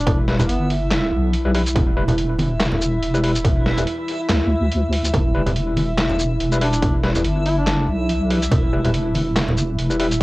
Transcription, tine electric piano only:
0.28 G3 E4 B4
0.39 G3 E4 B4
1.45 G3 E4 B4
1.55 G3 E4 B4
1.97 G3 E4 B4
2.09 G3 E4 B4
3.14 G3 E4 B4
3.24 G3 E4 B4
3.66 G3 E4 B4
3.77 G3 E4 B4
5.35 G3 E4 B4
5.46 G3 E4 B4
6.52 G3 E4 B4
6.61 G3 E4 B4
7.04 G3 E4 B4
7.16 G3 E4 B4
8.30 G3 E4 B4
8.73 G3 E4 B4
8.84 G3 E4 B4
9.90 G3 E4 B4
9.99 G3 E4 B4

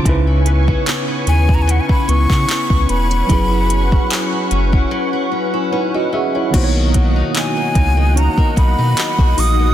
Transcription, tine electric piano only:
0.03 C#3 C#4 D#4
0.08 E4 B4
3.27 F#3 C#4 E4
3.32 G#4 B4
5.73 D#4 B4
5.95 F#4 D#5
6.14 G#4 E5
6.35 E4 C#5
6.51 D#3 B3 D#4
6.56 A#3 C5
6.64 C#5

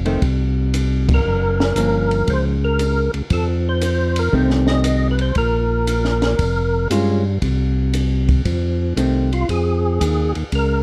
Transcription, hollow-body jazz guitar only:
0.05 D#3 A3 C4
1.76 F3 A#3 C#4
4.32 D#3 A3 C4
6.91 G#3 C#4 F4
8.97 D#3 A3 C4

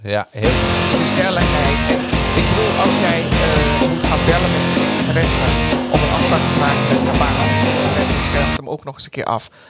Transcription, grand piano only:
0.45 F1
0.93 G#1
1.17 F1
1.41 F1
1.65 D#2
1.90 F1
2.13 F1
2.37 F1
2.86 G#1
3.08 F1
3.32 F1
3.56 D#2
3.80 F1
4.04 F1
4.28 F1
4.76 G#1
4.99 F1
5.24 F1
5.47 D#2
5.71 F1
5.96 F1
6.19 F1
6.67 G#1
6.91 F1
7.15 F1
7.39 D#2
7.62 G1
8.10 F1
8.34 D#2

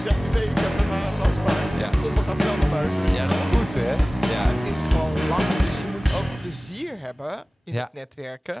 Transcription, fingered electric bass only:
0.11 E1
0.46 E1
0.79 E2
1.03 G#1
1.36 G#1
1.71 E1
1.93 D2
2.28 D2
2.63 D3
2.84 F#2
3.19 F#2
3.53 B1
3.77 B1
4.12 B1
4.45 B2
4.69 D#2
5.04 D#2
5.38 B1
5.60 E1
6.06 E1

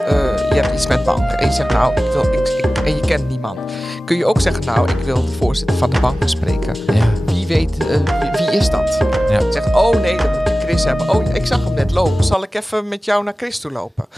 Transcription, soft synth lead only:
Already playing: D#5
0.92 D#5
1.06 C5
1.19 F5
1.59 D#5
1.98 C5
8.09 F5
8.35 D#5
8.62 D#5
9.02 C5
9.41 A#4
9.55 D#5

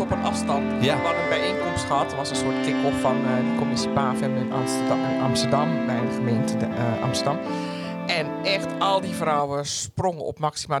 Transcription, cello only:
0.11 A3
0.87 D4
2.33 C4
3.06 A#3
3.78 A3
4.51 C4
5.25 A#3
5.98 A3
6.73 G3
7.47 F3
8.23 E3
9.02 F3

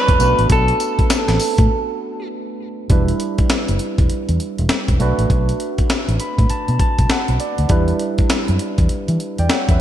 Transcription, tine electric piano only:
Already playing: G3 B3 D4 E4 B4
0.19 A3 B3 C#4 F#4 B4
0.27 D4
2.90 G3 D4 E4 B4
4.99 A3 D4 F#4 B4
6.20 B5
6.50 A5
6.80 A5
7.10 F#5
7.40 D5
7.69 G3 D4 E4 B4
9.39 D5 G5
9.51 C#5 F#5
9.70 B4 E5

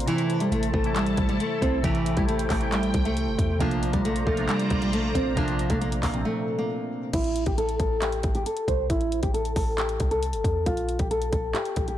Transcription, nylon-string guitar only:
0.08 E3
0.41 G3
0.52 A3
0.73 A3
0.96 G3
1.29 G3
1.40 A3
1.62 C4
1.84 E3
2.17 G3
2.28 A3
2.50 A3
2.72 G3
3.05 A3
3.60 F3
3.93 G3
4.05 A3
4.27 A3
4.48 G3
4.82 G3
4.93 A3
5.15 C4
5.37 F3
5.70 A3
5.81 A#3
6.03 A#3
6.25 A3
6.58 A#3
7.14 E4
7.47 G4
7.58 A4
7.79 A4
8.02 G4
8.35 G4
8.46 A4
8.68 C5
8.90 E4
9.23 G4
9.34 A4
9.56 A4
9.78 G4
10.11 A4
10.66 F4
10.99 G4
11.11 A4
11.33 A4
11.54 G4
11.88 G4

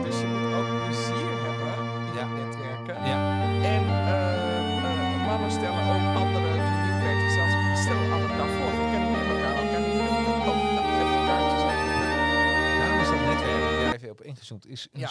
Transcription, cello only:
Already playing: F2
0.12 A#2
2.97 G2
4.34 F#2
5.71 G2
8.31 D#2
9.57 D2
10.85 D#2

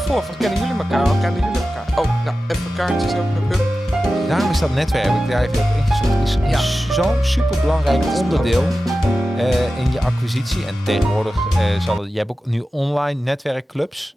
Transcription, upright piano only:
0.13 D#5
0.46 F5
0.61 G5
0.90 G3 A#3 C#4 F4 G#5
1.11 G5
1.43 G#5
1.60 F5
1.93 G5
2.09 G#5
2.88 G#3 C4 D4 F4 G5
3.08 F5
3.41 G#4
3.59 C5
3.93 F5
4.03 G#3 C4 D#4 G4
4.12 D#5
4.44 G#5
4.92 G5
5.04 G#3 C4 D4 G#4
5.09 G#5
5.41 C5
5.58 F5
5.91 G#5
6.03 G3 A#3 C#4 F4
6.09 G5
6.43 F5
6.59 D#5
6.90 D5
7.08 C#5
7.39 D5
7.57 D#5
7.87 G3 A#3 C#4 D#4 F5
8.07 G5
8.39 A#4
8.56 C#5
8.89 G5
9.03 G3 A#3 C#4 F4
10.87 G#3 C4 D4 F4
11.05 A#5
11.37 C6
11.55 G#5
11.90 A#5

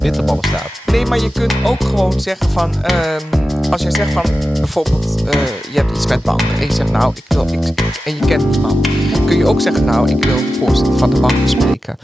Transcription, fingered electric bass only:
Already playing: D2
0.44 G1
0.88 C2
1.36 C2
1.80 C2
2.41 G1
2.88 C2
3.33 D2
3.80 D2
4.24 D2
4.86 A1
5.33 D2
5.78 A1
6.25 A1
6.70 A1
7.31 E2
7.78 A1
8.23 G1
8.70 G1
9.15 G1
9.76 D2
10.23 G1
10.68 C2
11.15 C2
11.60 C2

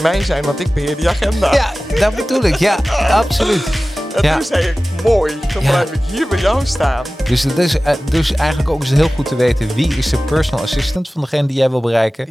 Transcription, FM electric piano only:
0.44 A#3 D4 D#4 G4 C5
2.20 A#3 D4 D#4 G4 C5
3.08 A#3 D4 D#4 G4 C5
3.97 A3 D#4 F4 G4 D5
5.73 A3 D#4 F4 G4 D5
6.31 A3 D#4 F4 G4 D5
7.50 A#3 D4 D#4 G4 C5
9.26 A#3 D4 D#4 G4 C5
10.14 A#3 D4 D#4 G4 C5

